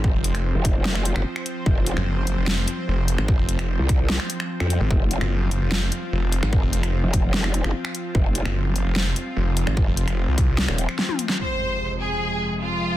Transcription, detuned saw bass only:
X:1
M:4/4
L:1/16
Q:1/4=148
K:Fphr
V:1 name="Detuned saw bass" clef=bass
z F,,,4 z8 z3 | z3 G,,,4 F,,,3 z2 F,,,3 z | z F,,,4 z8 z2 A,,, | z3 G,,,4 F,,,3 z2 F,,,3 z |
z F,,,4 z8 z3 | z3 G,,,4 F,,,3 z2 F,,,3 z | z F,,,4 C,,4 z6 z | z16 |]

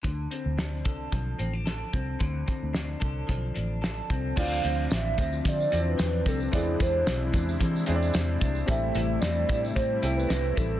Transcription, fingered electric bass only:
X:1
M:4/4
L:1/16
Q:"Swing 16ths" 1/4=111
K:Dm
V:1 name="Fingered electric bass" clef=bass
D,,2 z D,,3 C,,2 =B,,,2 A,,,4 C,,2 | D,,2 z D,,3 C,,2 =B,,,2 A,,,4 C,,2 | D,,2 D,,2 A,,,2 D,,2 D,2 E,,2 E,,2 C,,2 | E,,2 E,,2 =B,,,2 E,,2 E,2 E,,2 E,,2 C,,2 |
A,,,2 A,,,2 E,,2 A,,2 A,,2 C,,2 C,,2 A,,,2 |]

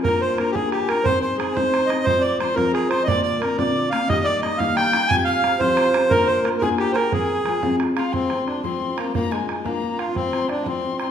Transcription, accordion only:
X:1
M:6/8
L:1/16
Q:3/8=119
K:Fdor
V:1 name="Accordion"
B2 c2 B3/2 G/2 A2 G2 B2 | c2 c2 A2 c4 e2 | c2 d2 c2 B2 A2 c3/2 e/2 | d2 d2 B2 d4 f2 |
e2 d2 e2 f2 g4 | a2 f4 c6 | B2 c2 B3/2 B/2 A2 G3/2 c/2 B2 | A8 z2 F2 |
C4 D2 C4 B,2 | B,2 A,4 B,4 F2 | C4 D2 C4 C2 |]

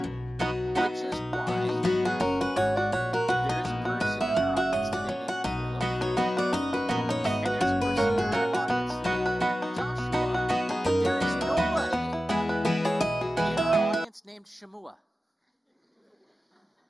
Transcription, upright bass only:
X:1
M:3/4
L:1/8
Q:"Swing" 1/4=166
K:B
V:1 name="Upright bass" clef=bass
B,,,6 | B,,,2 A,,,2 G,,,2 | F,,,2 G,,,2 A,,,2 | B,,,2 A,,,2 G,,,2 |
F,,,6 | B,,,6 | F,,,2 A,,,2 G,,,2 | F,,,6 |
B,,,6 | B,,,6 | F,,2 C,,2 D,,2 | E,,6 |
B,,,6 |]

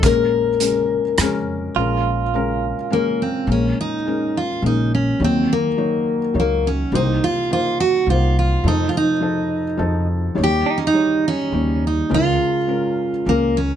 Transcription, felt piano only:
X:1
M:3/4
L:1/8
Q:1/4=104
K:Bbm
V:1 name="Felt piano"
[A,DB]2 [A,DB] z [A,DB]2 | [A,DB]2 [A,DB] z [A,DB]2 | [A,DB]2 [A,DB] z [A,DB]2 | [G,Ed]2 [G,Ed] z [G,Ed]2 |
[B,Ec]2 [B,Ec] z [B,Ec]2 | [F,E=A]2 [F,EA] z [F,EA]2 | [=G,Ed]2 [G,Ed] z [G,Ed]2 | [A,DB]2 [A,DB] z [A,DB]2 |]
V:2 name="Felt piano" clef=bass
[B,,,B,,]6 | [B,,,B,,]6 | [B,,,B,,]6 | [E,,E,]6 |
[C,,C,]6 | [F,,,F,,]6 | [E,,E,]6 | [D,,D,]6 |]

